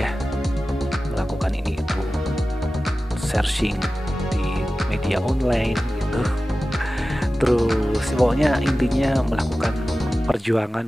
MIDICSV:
0, 0, Header, 1, 5, 480
1, 0, Start_track
1, 0, Key_signature, -5, "major"
1, 0, Tempo, 483871
1, 1402, Time_signature, 4, 2, 24, 8
1, 10241, End_track
2, 0, Start_track
2, 0, Title_t, "Analog synth pad"
2, 0, Program_c, 0, 89
2, 0, Note_on_c, 0, 56, 84
2, 0, Note_on_c, 0, 61, 77
2, 0, Note_on_c, 0, 65, 96
2, 1382, Note_off_c, 0, 61, 0
2, 1382, Note_off_c, 0, 65, 0
2, 1383, Note_off_c, 0, 56, 0
2, 1402, Note_on_c, 0, 58, 84
2, 1402, Note_on_c, 0, 63, 78
2, 1403, Note_on_c, 0, 66, 93
2, 3302, Note_off_c, 0, 63, 0
2, 3303, Note_off_c, 0, 58, 0
2, 3303, Note_off_c, 0, 66, 0
2, 3322, Note_on_c, 0, 54, 86
2, 3322, Note_on_c, 0, 66, 77
2, 3322, Note_on_c, 0, 68, 79
2, 3323, Note_on_c, 0, 70, 79
2, 3323, Note_on_c, 0, 73, 93
2, 5223, Note_off_c, 0, 54, 0
2, 5223, Note_off_c, 0, 66, 0
2, 5223, Note_off_c, 0, 70, 0
2, 5223, Note_off_c, 0, 73, 0
2, 5242, Note_on_c, 0, 63, 78
2, 5243, Note_on_c, 0, 60, 84
2, 7143, Note_off_c, 0, 60, 0
2, 7143, Note_off_c, 0, 63, 0
2, 7161, Note_on_c, 0, 61, 85
2, 7162, Note_on_c, 0, 65, 78
2, 9042, Note_off_c, 0, 68, 0
2, 9062, Note_off_c, 0, 61, 0
2, 9063, Note_off_c, 0, 65, 0
2, 9081, Note_on_c, 0, 58, 84
2, 9081, Note_on_c, 0, 63, 79
2, 9082, Note_on_c, 0, 66, 95
2, 10241, Note_off_c, 0, 58, 0
2, 10241, Note_off_c, 0, 63, 0
2, 10241, Note_off_c, 0, 66, 0
2, 10241, End_track
3, 0, Start_track
3, 0, Title_t, "Tine electric piano"
3, 0, Program_c, 1, 4
3, 7161, Note_on_c, 1, 56, 74
3, 7161, Note_on_c, 1, 61, 71
3, 7162, Note_on_c, 1, 49, 80
3, 7162, Note_on_c, 1, 65, 73
3, 7162, Note_on_c, 1, 73, 88
3, 8093, Note_off_c, 1, 49, 0
3, 8093, Note_off_c, 1, 56, 0
3, 8093, Note_off_c, 1, 61, 0
3, 8093, Note_off_c, 1, 65, 0
3, 8093, Note_off_c, 1, 73, 0
3, 8122, Note_on_c, 1, 49, 79
3, 8122, Note_on_c, 1, 56, 72
3, 8122, Note_on_c, 1, 61, 72
3, 8122, Note_on_c, 1, 65, 70
3, 8122, Note_on_c, 1, 73, 86
3, 9053, Note_off_c, 1, 49, 0
3, 9053, Note_off_c, 1, 56, 0
3, 9053, Note_off_c, 1, 61, 0
3, 9053, Note_off_c, 1, 65, 0
3, 9053, Note_off_c, 1, 73, 0
3, 9081, Note_on_c, 1, 51, 77
3, 9081, Note_on_c, 1, 58, 72
3, 9081, Note_on_c, 1, 63, 74
3, 9081, Note_on_c, 1, 66, 72
3, 9081, Note_on_c, 1, 75, 87
3, 10013, Note_off_c, 1, 51, 0
3, 10013, Note_off_c, 1, 58, 0
3, 10013, Note_off_c, 1, 63, 0
3, 10013, Note_off_c, 1, 66, 0
3, 10013, Note_off_c, 1, 75, 0
3, 10041, Note_on_c, 1, 51, 77
3, 10041, Note_on_c, 1, 58, 73
3, 10041, Note_on_c, 1, 63, 73
3, 10041, Note_on_c, 1, 75, 83
3, 10042, Note_on_c, 1, 66, 72
3, 10241, Note_off_c, 1, 51, 0
3, 10241, Note_off_c, 1, 58, 0
3, 10241, Note_off_c, 1, 63, 0
3, 10241, Note_off_c, 1, 66, 0
3, 10241, Note_off_c, 1, 75, 0
3, 10241, End_track
4, 0, Start_track
4, 0, Title_t, "Analog synth bass"
4, 0, Program_c, 2, 38
4, 202, Note_on_c, 2, 37, 96
4, 300, Note_off_c, 2, 37, 0
4, 322, Note_on_c, 2, 37, 81
4, 421, Note_off_c, 2, 37, 0
4, 682, Note_on_c, 2, 37, 93
4, 781, Note_off_c, 2, 37, 0
4, 802, Note_on_c, 2, 37, 84
4, 900, Note_off_c, 2, 37, 0
4, 1163, Note_on_c, 2, 32, 94
4, 1261, Note_off_c, 2, 32, 0
4, 1284, Note_on_c, 2, 32, 80
4, 1381, Note_off_c, 2, 32, 0
4, 1643, Note_on_c, 2, 39, 94
4, 1741, Note_off_c, 2, 39, 0
4, 1763, Note_on_c, 2, 39, 80
4, 1861, Note_off_c, 2, 39, 0
4, 2123, Note_on_c, 2, 39, 96
4, 2221, Note_off_c, 2, 39, 0
4, 2243, Note_on_c, 2, 37, 81
4, 2341, Note_off_c, 2, 37, 0
4, 2603, Note_on_c, 2, 39, 94
4, 2701, Note_off_c, 2, 39, 0
4, 2723, Note_on_c, 2, 39, 79
4, 2821, Note_off_c, 2, 39, 0
4, 3082, Note_on_c, 2, 34, 93
4, 3181, Note_off_c, 2, 34, 0
4, 3203, Note_on_c, 2, 34, 79
4, 3301, Note_off_c, 2, 34, 0
4, 3563, Note_on_c, 2, 30, 97
4, 3661, Note_off_c, 2, 30, 0
4, 3682, Note_on_c, 2, 30, 81
4, 3780, Note_off_c, 2, 30, 0
4, 4041, Note_on_c, 2, 30, 96
4, 4140, Note_off_c, 2, 30, 0
4, 4162, Note_on_c, 2, 30, 81
4, 4261, Note_off_c, 2, 30, 0
4, 4521, Note_on_c, 2, 30, 95
4, 4620, Note_off_c, 2, 30, 0
4, 4641, Note_on_c, 2, 30, 79
4, 4740, Note_off_c, 2, 30, 0
4, 5001, Note_on_c, 2, 42, 94
4, 5100, Note_off_c, 2, 42, 0
4, 5121, Note_on_c, 2, 42, 78
4, 5220, Note_off_c, 2, 42, 0
4, 5480, Note_on_c, 2, 32, 94
4, 5579, Note_off_c, 2, 32, 0
4, 5602, Note_on_c, 2, 32, 82
4, 5700, Note_off_c, 2, 32, 0
4, 5961, Note_on_c, 2, 32, 96
4, 6060, Note_off_c, 2, 32, 0
4, 6082, Note_on_c, 2, 30, 81
4, 6180, Note_off_c, 2, 30, 0
4, 6441, Note_on_c, 2, 32, 96
4, 6540, Note_off_c, 2, 32, 0
4, 6561, Note_on_c, 2, 32, 84
4, 6660, Note_off_c, 2, 32, 0
4, 6922, Note_on_c, 2, 27, 93
4, 7020, Note_off_c, 2, 27, 0
4, 7042, Note_on_c, 2, 27, 79
4, 7140, Note_off_c, 2, 27, 0
4, 7403, Note_on_c, 2, 37, 95
4, 7501, Note_off_c, 2, 37, 0
4, 7523, Note_on_c, 2, 37, 83
4, 7621, Note_off_c, 2, 37, 0
4, 7883, Note_on_c, 2, 37, 96
4, 7981, Note_off_c, 2, 37, 0
4, 8003, Note_on_c, 2, 37, 82
4, 8101, Note_off_c, 2, 37, 0
4, 8363, Note_on_c, 2, 37, 94
4, 8461, Note_off_c, 2, 37, 0
4, 8484, Note_on_c, 2, 37, 84
4, 8581, Note_off_c, 2, 37, 0
4, 8842, Note_on_c, 2, 32, 92
4, 8940, Note_off_c, 2, 32, 0
4, 8963, Note_on_c, 2, 32, 80
4, 9061, Note_off_c, 2, 32, 0
4, 9323, Note_on_c, 2, 39, 94
4, 9421, Note_off_c, 2, 39, 0
4, 9442, Note_on_c, 2, 39, 81
4, 9540, Note_off_c, 2, 39, 0
4, 9803, Note_on_c, 2, 39, 94
4, 9901, Note_off_c, 2, 39, 0
4, 9922, Note_on_c, 2, 37, 81
4, 10020, Note_off_c, 2, 37, 0
4, 10241, End_track
5, 0, Start_track
5, 0, Title_t, "Drums"
5, 81, Note_on_c, 9, 42, 39
5, 180, Note_off_c, 9, 42, 0
5, 201, Note_on_c, 9, 42, 67
5, 300, Note_off_c, 9, 42, 0
5, 321, Note_on_c, 9, 42, 41
5, 420, Note_off_c, 9, 42, 0
5, 441, Note_on_c, 9, 42, 94
5, 442, Note_on_c, 9, 36, 116
5, 540, Note_off_c, 9, 42, 0
5, 541, Note_off_c, 9, 36, 0
5, 561, Note_on_c, 9, 42, 40
5, 561, Note_on_c, 9, 48, 58
5, 660, Note_off_c, 9, 42, 0
5, 660, Note_off_c, 9, 48, 0
5, 681, Note_on_c, 9, 42, 39
5, 780, Note_off_c, 9, 42, 0
5, 801, Note_on_c, 9, 42, 40
5, 900, Note_off_c, 9, 42, 0
5, 921, Note_on_c, 9, 39, 115
5, 921, Note_on_c, 9, 42, 90
5, 922, Note_on_c, 9, 36, 117
5, 1020, Note_off_c, 9, 39, 0
5, 1020, Note_off_c, 9, 42, 0
5, 1021, Note_off_c, 9, 36, 0
5, 1041, Note_on_c, 9, 42, 41
5, 1041, Note_on_c, 9, 48, 78
5, 1140, Note_off_c, 9, 42, 0
5, 1140, Note_off_c, 9, 48, 0
5, 1161, Note_on_c, 9, 42, 68
5, 1260, Note_off_c, 9, 42, 0
5, 1281, Note_on_c, 9, 42, 40
5, 1380, Note_off_c, 9, 42, 0
5, 1401, Note_on_c, 9, 42, 90
5, 1402, Note_on_c, 9, 36, 116
5, 1500, Note_off_c, 9, 42, 0
5, 1501, Note_off_c, 9, 36, 0
5, 1521, Note_on_c, 9, 42, 40
5, 1620, Note_off_c, 9, 42, 0
5, 1641, Note_on_c, 9, 42, 65
5, 1740, Note_off_c, 9, 42, 0
5, 1761, Note_on_c, 9, 42, 39
5, 1860, Note_off_c, 9, 42, 0
5, 1881, Note_on_c, 9, 39, 122
5, 1881, Note_on_c, 9, 42, 91
5, 1882, Note_on_c, 9, 36, 127
5, 1980, Note_off_c, 9, 39, 0
5, 1980, Note_off_c, 9, 42, 0
5, 1981, Note_off_c, 9, 36, 0
5, 2001, Note_on_c, 9, 42, 38
5, 2100, Note_off_c, 9, 42, 0
5, 2121, Note_on_c, 9, 42, 64
5, 2220, Note_off_c, 9, 42, 0
5, 2241, Note_on_c, 9, 42, 39
5, 2241, Note_on_c, 9, 48, 56
5, 2340, Note_off_c, 9, 42, 0
5, 2340, Note_off_c, 9, 48, 0
5, 2360, Note_on_c, 9, 42, 95
5, 2362, Note_on_c, 9, 36, 120
5, 2460, Note_off_c, 9, 42, 0
5, 2461, Note_off_c, 9, 36, 0
5, 2481, Note_on_c, 9, 42, 39
5, 2580, Note_off_c, 9, 42, 0
5, 2601, Note_on_c, 9, 42, 36
5, 2700, Note_off_c, 9, 42, 0
5, 2720, Note_on_c, 9, 42, 41
5, 2720, Note_on_c, 9, 48, 75
5, 2819, Note_off_c, 9, 42, 0
5, 2819, Note_off_c, 9, 48, 0
5, 2841, Note_on_c, 9, 39, 116
5, 2841, Note_on_c, 9, 42, 90
5, 2842, Note_on_c, 9, 36, 122
5, 2940, Note_off_c, 9, 39, 0
5, 2940, Note_off_c, 9, 42, 0
5, 2942, Note_off_c, 9, 36, 0
5, 2961, Note_on_c, 9, 42, 39
5, 3060, Note_off_c, 9, 42, 0
5, 3081, Note_on_c, 9, 42, 66
5, 3180, Note_off_c, 9, 42, 0
5, 3200, Note_on_c, 9, 42, 41
5, 3200, Note_on_c, 9, 48, 73
5, 3300, Note_off_c, 9, 42, 0
5, 3300, Note_off_c, 9, 48, 0
5, 3320, Note_on_c, 9, 42, 87
5, 3323, Note_on_c, 9, 36, 118
5, 3419, Note_off_c, 9, 42, 0
5, 3422, Note_off_c, 9, 36, 0
5, 3440, Note_on_c, 9, 42, 38
5, 3539, Note_off_c, 9, 42, 0
5, 3560, Note_on_c, 9, 42, 62
5, 3659, Note_off_c, 9, 42, 0
5, 3681, Note_on_c, 9, 42, 37
5, 3780, Note_off_c, 9, 42, 0
5, 3800, Note_on_c, 9, 39, 124
5, 3800, Note_on_c, 9, 42, 89
5, 3802, Note_on_c, 9, 36, 126
5, 3900, Note_off_c, 9, 39, 0
5, 3900, Note_off_c, 9, 42, 0
5, 3902, Note_off_c, 9, 36, 0
5, 3921, Note_on_c, 9, 42, 38
5, 4020, Note_off_c, 9, 42, 0
5, 4041, Note_on_c, 9, 42, 63
5, 4140, Note_off_c, 9, 42, 0
5, 4161, Note_on_c, 9, 42, 38
5, 4260, Note_off_c, 9, 42, 0
5, 4281, Note_on_c, 9, 42, 93
5, 4282, Note_on_c, 9, 36, 121
5, 4381, Note_off_c, 9, 36, 0
5, 4381, Note_off_c, 9, 42, 0
5, 4402, Note_on_c, 9, 42, 37
5, 4402, Note_on_c, 9, 48, 59
5, 4501, Note_off_c, 9, 42, 0
5, 4501, Note_off_c, 9, 48, 0
5, 4521, Note_on_c, 9, 42, 36
5, 4620, Note_off_c, 9, 42, 0
5, 4641, Note_on_c, 9, 42, 39
5, 4740, Note_off_c, 9, 42, 0
5, 4761, Note_on_c, 9, 39, 123
5, 4761, Note_on_c, 9, 42, 84
5, 4762, Note_on_c, 9, 36, 124
5, 4860, Note_off_c, 9, 39, 0
5, 4860, Note_off_c, 9, 42, 0
5, 4861, Note_off_c, 9, 36, 0
5, 4881, Note_on_c, 9, 42, 39
5, 4881, Note_on_c, 9, 48, 77
5, 4980, Note_off_c, 9, 42, 0
5, 4980, Note_off_c, 9, 48, 0
5, 5001, Note_on_c, 9, 42, 62
5, 5100, Note_off_c, 9, 42, 0
5, 5121, Note_on_c, 9, 42, 37
5, 5220, Note_off_c, 9, 42, 0
5, 5241, Note_on_c, 9, 42, 85
5, 5242, Note_on_c, 9, 36, 121
5, 5340, Note_off_c, 9, 42, 0
5, 5341, Note_off_c, 9, 36, 0
5, 5361, Note_on_c, 9, 42, 38
5, 5460, Note_off_c, 9, 42, 0
5, 5481, Note_on_c, 9, 42, 63
5, 5580, Note_off_c, 9, 42, 0
5, 5601, Note_on_c, 9, 42, 37
5, 5700, Note_off_c, 9, 42, 0
5, 5721, Note_on_c, 9, 39, 124
5, 5721, Note_on_c, 9, 42, 86
5, 5722, Note_on_c, 9, 36, 124
5, 5820, Note_off_c, 9, 39, 0
5, 5820, Note_off_c, 9, 42, 0
5, 5821, Note_off_c, 9, 36, 0
5, 5841, Note_on_c, 9, 42, 36
5, 5940, Note_off_c, 9, 42, 0
5, 5962, Note_on_c, 9, 42, 61
5, 6061, Note_off_c, 9, 42, 0
5, 6082, Note_on_c, 9, 42, 38
5, 6082, Note_on_c, 9, 48, 61
5, 6181, Note_off_c, 9, 42, 0
5, 6181, Note_off_c, 9, 48, 0
5, 6202, Note_on_c, 9, 36, 119
5, 6202, Note_on_c, 9, 42, 89
5, 6301, Note_off_c, 9, 36, 0
5, 6301, Note_off_c, 9, 42, 0
5, 6322, Note_on_c, 9, 42, 37
5, 6421, Note_off_c, 9, 42, 0
5, 6442, Note_on_c, 9, 42, 36
5, 6541, Note_off_c, 9, 42, 0
5, 6562, Note_on_c, 9, 42, 38
5, 6562, Note_on_c, 9, 48, 82
5, 6661, Note_off_c, 9, 42, 0
5, 6661, Note_off_c, 9, 48, 0
5, 6681, Note_on_c, 9, 39, 119
5, 6681, Note_on_c, 9, 42, 85
5, 6682, Note_on_c, 9, 36, 123
5, 6781, Note_off_c, 9, 36, 0
5, 6781, Note_off_c, 9, 39, 0
5, 6781, Note_off_c, 9, 42, 0
5, 6802, Note_on_c, 9, 42, 37
5, 6901, Note_off_c, 9, 42, 0
5, 6922, Note_on_c, 9, 42, 64
5, 7021, Note_off_c, 9, 42, 0
5, 7042, Note_on_c, 9, 42, 38
5, 7042, Note_on_c, 9, 48, 83
5, 7141, Note_off_c, 9, 42, 0
5, 7141, Note_off_c, 9, 48, 0
5, 7162, Note_on_c, 9, 36, 113
5, 7162, Note_on_c, 9, 42, 85
5, 7162, Note_on_c, 9, 54, 29
5, 7261, Note_off_c, 9, 36, 0
5, 7262, Note_off_c, 9, 42, 0
5, 7262, Note_off_c, 9, 54, 0
5, 7283, Note_on_c, 9, 42, 38
5, 7382, Note_off_c, 9, 42, 0
5, 7403, Note_on_c, 9, 42, 62
5, 7403, Note_on_c, 9, 54, 68
5, 7502, Note_off_c, 9, 42, 0
5, 7502, Note_off_c, 9, 54, 0
5, 7523, Note_on_c, 9, 42, 38
5, 7523, Note_on_c, 9, 54, 38
5, 7622, Note_off_c, 9, 42, 0
5, 7622, Note_off_c, 9, 54, 0
5, 7642, Note_on_c, 9, 36, 118
5, 7643, Note_on_c, 9, 39, 118
5, 7643, Note_on_c, 9, 42, 85
5, 7643, Note_on_c, 9, 54, 29
5, 7741, Note_off_c, 9, 36, 0
5, 7742, Note_off_c, 9, 39, 0
5, 7742, Note_off_c, 9, 42, 0
5, 7742, Note_off_c, 9, 54, 0
5, 7762, Note_on_c, 9, 42, 37
5, 7862, Note_off_c, 9, 42, 0
5, 7882, Note_on_c, 9, 42, 61
5, 7882, Note_on_c, 9, 54, 67
5, 7982, Note_off_c, 9, 42, 0
5, 7982, Note_off_c, 9, 54, 0
5, 8002, Note_on_c, 9, 42, 38
5, 8002, Note_on_c, 9, 54, 39
5, 8101, Note_off_c, 9, 42, 0
5, 8101, Note_off_c, 9, 54, 0
5, 8122, Note_on_c, 9, 36, 114
5, 8122, Note_on_c, 9, 42, 90
5, 8122, Note_on_c, 9, 54, 30
5, 8221, Note_off_c, 9, 36, 0
5, 8221, Note_off_c, 9, 42, 0
5, 8221, Note_off_c, 9, 54, 0
5, 8241, Note_on_c, 9, 42, 37
5, 8241, Note_on_c, 9, 48, 62
5, 8341, Note_off_c, 9, 42, 0
5, 8341, Note_off_c, 9, 48, 0
5, 8361, Note_on_c, 9, 42, 35
5, 8361, Note_on_c, 9, 54, 69
5, 8460, Note_off_c, 9, 42, 0
5, 8460, Note_off_c, 9, 54, 0
5, 8481, Note_on_c, 9, 42, 37
5, 8481, Note_on_c, 9, 54, 41
5, 8580, Note_off_c, 9, 42, 0
5, 8580, Note_off_c, 9, 54, 0
5, 8601, Note_on_c, 9, 39, 117
5, 8601, Note_on_c, 9, 42, 84
5, 8601, Note_on_c, 9, 54, 29
5, 8602, Note_on_c, 9, 36, 122
5, 8701, Note_off_c, 9, 36, 0
5, 8701, Note_off_c, 9, 39, 0
5, 8701, Note_off_c, 9, 42, 0
5, 8701, Note_off_c, 9, 54, 0
5, 8721, Note_on_c, 9, 42, 38
5, 8721, Note_on_c, 9, 48, 80
5, 8820, Note_off_c, 9, 42, 0
5, 8820, Note_off_c, 9, 48, 0
5, 8841, Note_on_c, 9, 42, 64
5, 8841, Note_on_c, 9, 54, 68
5, 8940, Note_off_c, 9, 42, 0
5, 8940, Note_off_c, 9, 54, 0
5, 8961, Note_on_c, 9, 42, 38
5, 8961, Note_on_c, 9, 54, 40
5, 9060, Note_off_c, 9, 42, 0
5, 9060, Note_off_c, 9, 54, 0
5, 9081, Note_on_c, 9, 42, 90
5, 9081, Note_on_c, 9, 54, 30
5, 9082, Note_on_c, 9, 36, 110
5, 9180, Note_off_c, 9, 42, 0
5, 9180, Note_off_c, 9, 54, 0
5, 9181, Note_off_c, 9, 36, 0
5, 9201, Note_on_c, 9, 42, 40
5, 9301, Note_off_c, 9, 42, 0
5, 9321, Note_on_c, 9, 42, 64
5, 9321, Note_on_c, 9, 54, 72
5, 9420, Note_off_c, 9, 42, 0
5, 9420, Note_off_c, 9, 54, 0
5, 9441, Note_on_c, 9, 42, 40
5, 9441, Note_on_c, 9, 54, 41
5, 9540, Note_off_c, 9, 42, 0
5, 9540, Note_off_c, 9, 54, 0
5, 9561, Note_on_c, 9, 39, 111
5, 9561, Note_on_c, 9, 42, 90
5, 9561, Note_on_c, 9, 54, 30
5, 9562, Note_on_c, 9, 36, 117
5, 9661, Note_off_c, 9, 36, 0
5, 9661, Note_off_c, 9, 39, 0
5, 9661, Note_off_c, 9, 42, 0
5, 9661, Note_off_c, 9, 54, 0
5, 9681, Note_on_c, 9, 42, 38
5, 9780, Note_off_c, 9, 42, 0
5, 9801, Note_on_c, 9, 42, 64
5, 9801, Note_on_c, 9, 54, 70
5, 9900, Note_off_c, 9, 42, 0
5, 9900, Note_off_c, 9, 54, 0
5, 9921, Note_on_c, 9, 42, 37
5, 9921, Note_on_c, 9, 48, 64
5, 9921, Note_on_c, 9, 54, 42
5, 10020, Note_off_c, 9, 42, 0
5, 10020, Note_off_c, 9, 48, 0
5, 10020, Note_off_c, 9, 54, 0
5, 10041, Note_on_c, 9, 42, 93
5, 10041, Note_on_c, 9, 54, 32
5, 10042, Note_on_c, 9, 36, 112
5, 10140, Note_off_c, 9, 42, 0
5, 10140, Note_off_c, 9, 54, 0
5, 10141, Note_off_c, 9, 36, 0
5, 10161, Note_on_c, 9, 42, 38
5, 10241, Note_off_c, 9, 42, 0
5, 10241, End_track
0, 0, End_of_file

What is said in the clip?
ya melakukan ini itu searching di media online gitu. Terus pokoknya intinya melakukan perjuangan